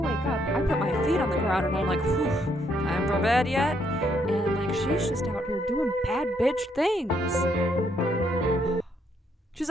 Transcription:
<<
  \new Staff \with { instrumentName = "Clean electric guitar" } { \time 4/4 \key d \dorian \tempo 4 = 136 r4 <f' c'' d''>8 r4. <f' c'' d''>8 r8 | r4 <f' c'' d''>8 r4. <f' c'' d''>8 r8 | r4 <f' b' d''>8 r4. <f' b' d''>8 r8 | r1 |
r4 <e' a' c''>8 r4. <e' a' c''>8 r8 | }
  \new Staff \with { instrumentName = "Tonewheel organ" } { \time 4/4 \key d \dorian r4 g'8 b'8 a'8 c''8 e''8 d''8 | a'4 r2. | r4 b'8 a'8 g'8 a'4 b'8~ | b'2. r4 |
r8 c''4 a'8 b'4 a'8 a'8 | }
  \new Staff \with { instrumentName = "Horn section" } { \time 4/4 \key d \dorian <c' c''>8 <a a'>4 r8 <g g'>4. r8 | <c' c''>8 <a a'>4 r8 <g g'>4. r8 | <b b'>8 <a a'>4 r8 <g g'>4. r8 | r1 |
<f f'>4. r8 <g g'>8 <f f'>4 r8 | }
  \new Staff \with { instrumentName = "Clean electric guitar" } { \time 4/4 \key d \dorian r4. <c' a'>8 <a f'>8 <f d'>4. | r1 | r1 | r1 |
r1 | }
  \new Staff \with { instrumentName = "Reed electric piano" } { \time 4/4 \key d \dorian <f c' d' a'>8 <f c' d' a'>8 <f c' d' f'>8 <f c' d'>8 <f c' d' b'>8 <f c' d' g'>8 <f c' d' a'>8 <f c' d' a'>8 | <f c' d' f'>8 <f c' d' g'>8 <f c' d' a'>8 <f c' d' a'>8 <f c' d' g'>8 <f c' d' a'>8 <f c' d' a'>8 <f c' d' a'>8 | <f b d' g'>8 <f b d' a'>8 <f b g'>8 <f b d' g'>8 <f b d' a'>8 <f b d' g'>8 <f b d' e'>8 <f b d' f'>8 | r1 |
<f c' e' a'>8 <f c' e' g'>8 <f c' e' a'>8 <f c' e' b'>8 <f c' e' a'>8 <f c' e' b'>8 <f c' e' a'>8 <f c' e' b'>8 | }
  \new Staff \with { instrumentName = "Fingered electric bass" } { \clef bass \time 4/4 \key d \dorian d,4 a,,8 d8 d,8. d,16 e,8 des,8 | d,4 a,,8 d8 d,8. d,16 e,8 fis,,8 | g,,4 d,8 g,8 g,,8. g,,16 a,,8 fis,,8 | r1 |
f,8 e,8 f,8 g,8 a,8 f,8 c,8 f8 | }
>>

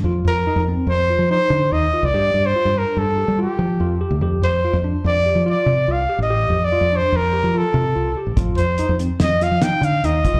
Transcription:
<<
  \new Staff \with { instrumentName = "Trumpet" } { \time 5/4 \key f \mixolydian \tempo 4 = 144 r8 bes'4 r8 c''4 c''4 ees''8. d''16~ | d''8. c''8. bes'8 a'4 g'4. r8 | r8 c''4 r8 d''4 d''4 f''8. ees''16~ | ees''8. d''8. c''8 bes'4 a'4. r8 |
r8 c''4 r8 ees''8 f''8 g''8 f''8 ees''4 | }
  \new Staff \with { instrumentName = "Tine electric piano" } { \time 5/4 \key f \mixolydian f'4 ees'8 c'4 f'8 ees'4 ees'8 f'8 | g'4 f'8 d'4 g'8 f'4 f'8 g'8 | g'4 f'8 d'4 g'8 f'4 f'8 g'8 | g'4 f'8 d'4 g'8 f'4 f'8 g'8 |
f'4 ees'8 c'4 f'8 ees'4 ees'8 f'8 | }
  \new Staff \with { instrumentName = "Fingered electric bass" } { \clef bass \time 5/4 \key f \mixolydian f,8 f,8 r16 f,8 r16 f,8. f8 r16 d8 ees,8 r16 c,16 | g,8 g,8 r16 g,8 r16 g,8. g8 r16 f8 f,8 r16 d,16 | f,8 f,8 r16 f,8 r16 f,8. f8 r16 c8 c,8 r16 a,,16~ | a,,8 f,8 r16 f,8 r16 f,8. f8 r16 c8 c,8 r16 a,,16 |
f,8 f,8 r16 f,8 r16 f,8. f8 r16 d8 ees,8 r16 c,16 | }
  \new DrumStaff \with { instrumentName = "Drums" } \drummode { \time 5/4 r4 r4 r4 r4 r4 | r4 r4 r4 r4 r4 | r4 r4 r4 r4 r4 | r4 r4 r4 r4 r4 |
<hh bd>8 hh8 hh8 hh8 <hh sn>8 <hh sn>8 <hh sn>8 hh8 hh8 <hh bd>8 | }
>>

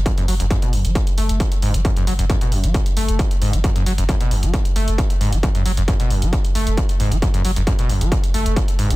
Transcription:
<<
  \new Staff \with { instrumentName = "Acid bass" } { \clef bass \time 4/4 \key fis \minor \tempo 4 = 134 fis,16 fis,16 fis16 fis,16 fis,16 b,16 fis,16 fis16 fis,,16 r16 a8 fis,16 r16 gis,16 fis16 | fis,16 fis,16 fis16 fis,16 fis,16 b,16 fis,16 fis16 fis,,16 r16 a8 fis,16 r16 gis,16 fis16 | fis,16 fis,16 fis16 fis,16 fis,16 b,16 fis,16 fis16 fis,,16 r16 a8 fis,16 r16 gis,16 fis16 | fis,16 fis,16 fis16 fis,16 fis,16 b,16 fis,16 fis16 fis,,16 r16 a8 fis,16 r16 gis,16 fis16 |
fis,16 fis,16 fis16 fis,16 fis,16 b,16 fis,16 fis16 fis,,16 r16 a8 fis,16 r16 gis,16 fis16 | }
  \new Staff \with { instrumentName = "Sub bass" } { \clef bass \time 4/4 \key fis \minor r8 fis,,16 fis,,16 r8 fis,,16 fis,,16 r8 fis,,16 fis,,16 r8 fis,,16 fis,,16 | r8 fis,,16 fis,,16 r8 fis,,16 fis,,16 r8 fis,,16 fis,,16 r8 fis,,16 fis,,16 | r8 fis,,16 fis,,16 r8 fis,,16 fis,,16 r8 fis,,16 fis,,16 r8 fis,,16 fis,,16 | r8 fis,,16 fis,,16 r8 fis,,16 fis,,16 r8 fis,,16 fis,,16 r8 fis,,16 fis,,16 |
r8 fis,,16 fis,,16 r8 fis,,16 fis,,16 r8 fis,,16 fis,,16 r8 fis,,16 fis,,16 | }
  \new DrumStaff \with { instrumentName = "Drums" } \drummode { \time 4/4 <hh bd>16 hh16 hho16 hh16 <hh bd>16 hh16 hho16 hh16 <hh bd>16 hh16 hho16 hh16 <hh bd>16 hh16 hho16 hh16 | <hh bd>16 hh16 hho16 hh16 <hh bd>16 hh16 hho16 hh16 <hh bd>16 hh16 hho16 hh16 <hh bd>16 hh16 hho16 hh16 | <hh bd>16 hh16 hho16 hh16 <hh bd>16 hh16 hho16 hh16 <hh bd>16 hh16 hho16 hh16 <hh bd>16 hh16 hho16 hh16 | <hh bd>16 hh16 hho16 hh16 <hh bd>16 hh16 hho16 hh16 <hh bd>16 hh16 hho16 hh16 <hh bd>16 hh16 hho16 hh16 |
<hh bd>16 hh16 hho16 hh16 <hh bd>16 hh16 hho16 hh16 <hh bd>16 hh16 hho16 hh16 <hh bd>16 hh16 hho16 hh16 | }
>>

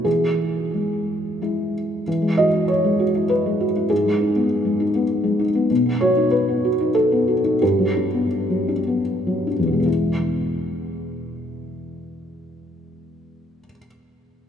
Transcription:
<<
  \new Staff \with { instrumentName = "Felt piano" } { \time 3/4 \key e \major \tempo 4 = 88 gis'2~ gis'8 r8 | r8 dis''8 cis''4 b'4 | gis'2~ gis'8 r8 | r8 cis''8 b'4 a'4 |
g'2~ g'8 r8 | <e, b, gis b e'>2.~ | <e, b, gis b e'>2. | }
  \new Staff \with { instrumentName = "Felt piano" } { \time 3/4 \key e \major e4 gis4 <gis e'>4 | e16 gis16 fis'16 e'8 gis16 fis'16 e'8 gis16 fis'16 e'16 | gis,16 gis16 dis'16 b8 gis16 dis'16 b8 gis16 dis'16 b16 | b,16 b16 fis'16 dis'8 b16 fis'16 dis'8 b16 fis'16 dis'16 |
g,16 fis16 d'16 b8 fis16 d'16 b8 fis16 d'16 b16 | r2. | r2. | }
>>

